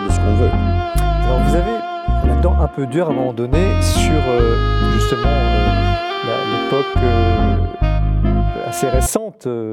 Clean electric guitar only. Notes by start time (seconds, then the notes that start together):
0.52 G#3 C4 F4
1.37 G#3 C4 F4
2.08 muted clean electric guitar stroke
2.24 A#3 C#4 F4
3.09 A#3 C#4 F4
3.94 G#3 C4 F4
4.80 G#3 C4 F4
5.50 muted clean electric guitar stroke
5.66 A#3 C#4 F4
6.51 A#3 C#4 F4
7.37 G#3 C4 F4
8.23 G#3 C4 F4
8.93 muted clean electric guitar stroke